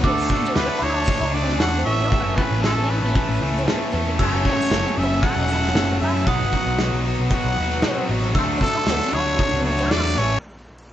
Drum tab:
CC |----------------|----------------|x---------------|----------------|
HH |o-o-o-o-o-o-o-o-|o-o-o-o-o-o-o-o-|--o-o-o-o-o-o-o-|o-o-o-o-o-o-o-o-|
SD |----o------oo---|----o-------o---|----o------oo---|----o------oo--o|
BD |o-o-----o-------|o-o-----o-------|o-o-----o-------|o-o-----o-------|

CC |----------------|
HH |o-o-o-o-o-o-o-o-|
SD |----o------oo---|
BD |o-o-----o-------|